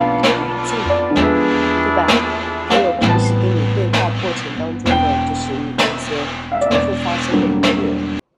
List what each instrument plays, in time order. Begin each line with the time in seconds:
Already playing: upright bass B1, upright piano D3 F3 A3 B3 F5, saxophone section B3 F4 A4 D5
0.23 brush sweep, snare, hi-hat pedal
0.84 upright bass F2
0.90 upright piano D5
1.10 upright piano D3 F3
1.15 upright bass E2, upright piano G#3, saxophone section D4 E4 G#4, brush sweep, snare
1.21 upright piano B3 E5
2.08 brush sweep, snare, hi-hat pedal
2.70 snare
2.75 upright piano F5
2.98 upright bass A1, upright piano E3 G3 C4, brush sweep, snare
3.03 upright piano B3
3.09 upright piano A5
3.93 brush sweep, snare, hi-hat pedal
4.24 upright bass B1
4.55 upright bass G1
4.85 upright bass E1, brush sweep, snare
4.91 upright piano G5
5.78 brush sweep, snare, hi-hat pedal
5.84 upright piano E5
6.52 upright piano E5 F5
6.61 upright piano D5
6.66 upright bass E1, upright piano E5
6.71 upright piano D5, brush sweep, snare
7.31 upright piano D3 F#3 G3 A#3
7.63 upright piano E5, brush sweep, snare, hi-hat pedal